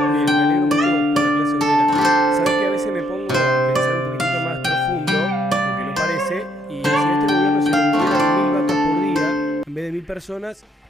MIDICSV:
0, 0, Header, 1, 2, 480
1, 0, Start_track
1, 0, Tempo, 882353
1, 1806, Time_signature, 4, 2, 24, 8
1, 4208, Tempo, 920245
1, 4688, Tempo, 990099
1, 5161, End_track
2, 0, Start_track
2, 0, Title_t, "Guzheng"
2, 0, Program_c, 0, 107
2, 0, Note_on_c, 0, 50, 50
2, 0, Note_on_c, 0, 72, 59
2, 0, Note_on_c, 0, 74, 78
2, 38, Note_off_c, 0, 72, 0
2, 38, Note_off_c, 0, 74, 0
2, 38, Note_on_c, 0, 72, 78
2, 149, Note_on_c, 0, 79, 83
2, 386, Note_on_c, 0, 77, 82
2, 630, Note_off_c, 0, 72, 0
2, 632, Note_on_c, 0, 74, 88
2, 875, Note_on_c, 0, 69, 75
2, 994, Note_off_c, 0, 79, 0
2, 1024, Note_on_c, 0, 60, 29
2, 1047, Note_on_c, 0, 62, 37
2, 1062, Note_on_c, 0, 65, 40
2, 1078, Note_on_c, 0, 67, 41
2, 1092, Note_off_c, 0, 69, 0
2, 1095, Note_on_c, 0, 69, 51
2, 1113, Note_on_c, 0, 72, 87
2, 1293, Note_off_c, 0, 77, 0
2, 1322, Note_off_c, 0, 50, 0
2, 1336, Note_off_c, 0, 74, 0
2, 1339, Note_on_c, 0, 74, 95
2, 1792, Note_on_c, 0, 48, 59
2, 1816, Note_off_c, 0, 72, 0
2, 1818, Note_on_c, 0, 72, 79
2, 2040, Note_off_c, 0, 74, 0
2, 2042, Note_on_c, 0, 74, 79
2, 2284, Note_on_c, 0, 77, 92
2, 2288, Note_off_c, 0, 69, 0
2, 2359, Note_off_c, 0, 67, 0
2, 2437, Note_off_c, 0, 65, 0
2, 2526, Note_on_c, 0, 79, 90
2, 2570, Note_off_c, 0, 62, 0
2, 2659, Note_off_c, 0, 60, 0
2, 2760, Note_off_c, 0, 79, 0
2, 2760, Note_on_c, 0, 55, 54
2, 2762, Note_on_c, 0, 79, 84
2, 2897, Note_off_c, 0, 72, 0
2, 2909, Note_off_c, 0, 77, 0
2, 2909, Note_off_c, 0, 79, 0
2, 2909, Note_on_c, 0, 77, 84
2, 2998, Note_off_c, 0, 74, 0
2, 3000, Note_on_c, 0, 74, 76
2, 3239, Note_off_c, 0, 48, 0
2, 3244, Note_on_c, 0, 72, 82
2, 3608, Note_off_c, 0, 77, 0
2, 3722, Note_off_c, 0, 74, 0
2, 3722, Note_on_c, 0, 50, 54
2, 3725, Note_on_c, 0, 74, 72
2, 3962, Note_on_c, 0, 79, 73
2, 4164, Note_off_c, 0, 79, 0
2, 4166, Note_on_c, 0, 79, 53
2, 4204, Note_on_c, 0, 77, 68
2, 4210, Note_off_c, 0, 55, 0
2, 4310, Note_on_c, 0, 57, 32
2, 4317, Note_on_c, 0, 60, 31
2, 4318, Note_off_c, 0, 72, 0
2, 4343, Note_on_c, 0, 62, 33
2, 4353, Note_on_c, 0, 65, 38
2, 4382, Note_on_c, 0, 67, 37
2, 4403, Note_on_c, 0, 69, 39
2, 4422, Note_on_c, 0, 72, 46
2, 4446, Note_off_c, 0, 74, 0
2, 4448, Note_on_c, 0, 74, 64
2, 4702, Note_off_c, 0, 69, 0
2, 4704, Note_on_c, 0, 69, 61
2, 4929, Note_off_c, 0, 72, 0
2, 4931, Note_on_c, 0, 72, 62
2, 4958, Note_off_c, 0, 79, 0
2, 5047, Note_off_c, 0, 77, 0
2, 5161, Note_off_c, 0, 50, 0
2, 5161, Note_off_c, 0, 57, 0
2, 5161, Note_off_c, 0, 60, 0
2, 5161, Note_off_c, 0, 62, 0
2, 5161, Note_off_c, 0, 65, 0
2, 5161, Note_off_c, 0, 67, 0
2, 5161, Note_off_c, 0, 69, 0
2, 5161, Note_off_c, 0, 72, 0
2, 5161, Note_off_c, 0, 74, 0
2, 5161, End_track
0, 0, End_of_file